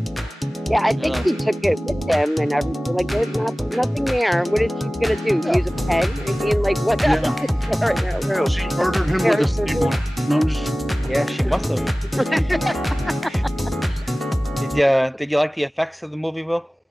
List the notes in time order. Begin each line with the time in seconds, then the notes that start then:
0.05 A1 E3 A3 B3 C#4 G#4, closed hi-hat
0.17 A1, clap, closed hi-hat
0.31 closed hi-hat
0.41 C#3 E3 G#3 B3 C#4 G#4, closed hi-hat
0.54 E3 G#3 B3 C#4 G#4, closed hi-hat
0.66 C#2, closed hi-hat
0.78 E3 G#3 B3 C#4 G#4, closed hi-hat
0.90 C#3, closed hi-hat
1.04 C#2, closed hi-hat
1.15 C#2, clap, closed hi-hat
1.28 closed hi-hat
1.39 C#3 E3 G#3 B3 C#4 G#4, closed hi-hat
1.53 closed hi-hat
1.63 F#2 E3 A3 B3 C#4 G#4, closed hi-hat
1.77 closed hi-hat
1.88 F#1, closed hi-hat
2.01 F#2 E3 A3 B3 C#4 G#4, closed hi-hat
2.12 F#2, clap, closed hi-hat
2.26 closed hi-hat
2.36 B2 D3 A3 B3 C#4 F#4, closed hi-hat
2.50 D3 A3 B3 C#4 F#4, closed hi-hat
2.61 B1, closed hi-hat
2.74 D3 A3 B3 C#4 F#4, closed hi-hat
2.85 B2, closed hi-hat
2.99 B1, closed hi-hat
3.10 B1, clap, closed hi-hat
3.23 closed hi-hat
3.34 B2 D3 A3 B3 C#4 F#4, closed hi-hat
3.48 closed hi-hat
3.58 A1 E3 A3 B3 C#4 G#4, closed hi-hat
3.72 clap, closed hi-hat
3.83 A2, closed hi-hat
3.96 A1 E3 A3 B3 C#4 G#4, closed hi-hat
4.08 A1, clap, closed hi-hat
4.21 closed hi-hat
4.32 C#3 E3 G#3 B3 C#4 G#4, closed hi-hat
4.45 E3 G#3 B3 C#4 G#4, closed hi-hat
4.56 C#2, closed hi-hat
4.69 E3 G#3 B3 C#4 G#4, closed hi-hat
4.81 C#3, closed hi-hat
4.94 C#2, closed hi-hat
5.05 C#2, clap, closed hi-hat
5.18 closed hi-hat
5.29 C#3 E3 G#3 B3 C#4 G#4, closed hi-hat
5.43 closed hi-hat
5.53 F#2 E3 A3 B3 C#4 G#4, kick, closed hi-hat, impact, maracas, shaker
5.66 closed hi-hat, high conga, maracas, shaker
5.78 F#1, open hi-hat, high conga, low conga, shaker
5.91 F#2 E3 A3 B3 C#4 G#4, closed hi-hat, high conga, maracas, shaker
6.02 F#2, kick, clap, closed hi-hat, maracas, shaker
6.15 closed hi-hat, high conga, maracas, shaker
6.26 B2 D3 A3 B3 C#4 F#4, open hi-hat, shaker
6.39 D3 A3 B3 C#4 F#4, maracas, shaker
6.51 B1, kick, closed hi-hat, maracas, shaker
6.64 D3 A3 B3 C#4 F#4, closed hi-hat, maracas, shaker
6.76 B2, open hi-hat, shaker
6.88 B1, maracas, shaker
7.00 B1, kick, clap, closed hi-hat, shaker
7.13 closed hi-hat, low conga, maracas, shaker
7.24 B2 D3 A3 B3 C#4 F#4, open hi-hat, shaker
7.37 finger snap, maracas, shaker
7.48 A1 E3 A3 B3 C#4 G#4, kick, closed hi-hat, maracas, shaker
7.61 clap, closed hi-hat, high conga, maracas, shaker
7.73 A2, open hi-hat, high conga, low conga, shaker
7.86 A1 E3 A3 B3 C#4 G#4, closed hi-hat, high conga, maracas, shaker
7.97 A1, kick, clap, closed hi-hat, maracas, shaker
8.11 closed hi-hat, high conga, maracas, shaker
8.21 C#3 E3 G#3 B3 C#4 G#4, open hi-hat, shaker
8.34 E3 G#3 B3 C#4 G#4, maracas, shaker
8.46 C#2, kick, closed hi-hat, shaker, maracas
8.58 E3 G#3 B3 C#4 G#4, closed hi-hat, shaker, maracas
8.70 C#3, open hi-hat, shaker
8.83 C#2, maracas, shaker
8.95 C#2, kick, clap, closed hi-hat, shaker, maracas
9.08 closed hi-hat, low conga, maracas, shaker
9.19 C#3 E3 G#3 B3 C#4 G#4, open hi-hat, shaker
9.33 finger snap, shaker, maracas
9.43 F#2 E3 A3 B3 C#4 G#4, kick, closed hi-hat, maracas, shaker
9.56 closed hi-hat, high conga, maracas, shaker
9.68 F#1, open hi-hat, high conga, low conga, shaker
9.81 F#2 E3 A3 B3 C#4 G#4, closed hi-hat, high conga, maracas, shaker
9.92 F#2, kick, clap, closed hi-hat, maracas, shaker
10.06 closed hi-hat, high conga, maracas, shaker
10.17 B2 D3 A3 B3 C#4 F#4, open hi-hat, shaker
10.30 D3 A3 B3 C#4 F#4, maracas, shaker
10.41 B1, kick, closed hi-hat, maracas, shaker
10.54 D3 A3 B3 C#4 F#4, closed hi-hat, maracas, shaker
10.66 B2, open hi-hat, shaker
10.79 B1, maracas, shaker
10.90 B1, kick, clap, closed hi-hat, maracas, shaker
11.03 closed hi-hat, low conga, maracas, shaker
11.14 B2 D3 A3 B3 C#4 F#4, open hi-hat, shaker
11.27 finger snap, maracas, shaker
11.39 A1 E3 A3 B3 C#4 G#4, kick, closed hi-hat, maracas, shaker
11.52 clap, closed hi-hat, high conga, maracas, shaker
11.63 A2, open hi-hat, high conga, low conga, shaker
11.76 A1 E3 A3 B3 C#4 G#4, closed hi-hat, high conga, maracas, shaker
11.88 A1, kick, clap, closed hi-hat, maracas, shaker
12.01 closed hi-hat, high conga, maracas, shaker
12.12 C#3 E3 G#3 B3 C#4 G#4, open hi-hat, shaker
12.25 E3 G#3 B3 C#4 G#4, closed hi-hat, maracas, shaker
12.37 C#2, kick, closed hi-hat, maracas, shaker
12.50 E3 G#3 B3 C#4 G#4, closed hi-hat, maracas, shaker
12.61 C#3 E3 G#3 B3 C#4 G#4, open hi-hat, shaker
12.74 C#2 E3 G#3 B3 C#4 F#4, maracas, shaker
12.86 C#2, kick, clap, closed hi-hat, maracas, shaker
12.99 closed hi-hat, low conga, maracas, shaker
13.09 C#3 E3 G#3 B3 C#4 G#4, open hi-hat, shaker
13.23 finger snap, maracas, shaker
13.34 F#2 E3 A3 B3 C#4 G#4, kick, closed hi-hat, maracas, shaker
13.47 closed hi-hat, high conga, maracas, shaker
13.58 F#1, open hi-hat, high conga, low conga, shaker
13.71 F#2 E3 A3 B3 C#4 G#4, closed hi-hat, high conga, maracas, shaker
13.83 F#2, kick, clap, closed hi-hat, maracas, shaker
13.96 closed hi-hat, high conga, maracas, shaker
14.07 B2 D3 A3 B3 C#4 F#4, open hi-hat, shaker
14.20 D3 A3 B3 C#4 F#4, maracas, shaker
14.32 B1, kick, closed hi-hat, maracas, shaker
14.44 D3 A3 B3 C#4 F#4, closed hi-hat, maracas, shaker
14.56 B2, open hi-hat, shaker
14.70 B1, maracas, shaker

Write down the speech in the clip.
Yeah, I think No. he took it with him and everything. Like, there's not nothing there. What is she gonna do? Yeah. use a pen? I mean, like, what Yeah. else is there in that room? She murdered him with a stapler. No, I'm just. yeah, she must have. Did uh, did you like the effects of the movie, Will?